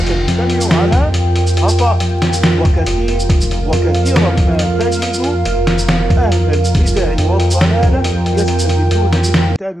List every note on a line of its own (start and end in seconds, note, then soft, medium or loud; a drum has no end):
0.00 0.26 F1 medium
0.00 9.56 F4 medium
0.00 9.56 A#4 medium
0.00 3.29 G5 medium
0.07 closed hi-hat medium
0.28 1.12 F2 loud
0.28 closed hi-hat medium
0.50 closed hi-hat medium
0.61 shaker medium
0.71 snare loud
0.71 closed hi-hat medium
0.92 kick loud
0.92 closed hi-hat medium
1.14 1.99 F2 loud
1.14 closed hi-hat medium
1.36 closed hi-hat medium
1.47 shaker medium
1.57 closed hi-hat medium
1.68 shaker medium
1.79 closed hi-hat medium
2.00 2.85 F2 loud
2.00 closed hi-hat medium
2.22 snare medium
2.22 closed hi-hat medium
2.33 shaker medium
2.43 snare loud
2.43 closed hi-hat medium
2.65 kick loud
2.65 closed hi-hat medium
2.86 3.28 F1 loud
2.86 closed hi-hat medium
3.08 closed hi-hat medium
3.20 shaker medium
3.29 3.71 F1 medium
3.29 6.74 F5 medium
3.29 kick loud
3.29 closed hi-hat medium
3.41 shaker medium
3.51 closed hi-hat medium
3.73 4.58 F2 loud
3.73 closed hi-hat medium
3.95 closed hi-hat medium
4.06 shaker medium
4.16 snare loud
4.16 closed hi-hat medium
4.37 kick loud
4.37 closed hi-hat medium
4.59 5.44 F2 loud
4.59 closed hi-hat medium
4.81 closed hi-hat medium
4.92 shaker medium
5.02 closed hi-hat medium
5.14 shaker medium
5.24 closed hi-hat medium
5.45 6.09 F1 loud
5.45 closed hi-hat medium
5.67 snare medium
5.67 closed hi-hat medium
5.78 shaker medium
5.88 snare loud
5.88 closed hi-hat medium
6.10 6.73 F2 loud
6.10 kick loud
6.10 closed hi-hat medium
6.32 closed hi-hat medium
6.53 closed hi-hat medium
6.65 shaker medium
6.74 7.16 F1 medium
6.74 9.56 G5 medium
6.74 kick loud
6.74 closed hi-hat medium
6.86 shaker medium
6.97 closed hi-hat soft
7.18 8.03 F2 loud
7.18 closed hi-hat medium
7.40 closed hi-hat medium
7.51 shaker medium
7.61 snare loud
7.61 closed hi-hat medium
7.83 kick loud
7.83 closed hi-hat medium
8.04 8.89 F2 loud
8.04 closed hi-hat medium
8.26 closed hi-hat soft
8.38 shaker medium
8.48 closed hi-hat medium
8.59 shaker medium
8.69 closed hi-hat soft
8.91 9.56 F2 loud
8.91 closed hi-hat medium
9.13 snare medium
9.13 closed hi-hat medium
9.24 shaker medium
9.34 snare loud
9.34 closed hi-hat medium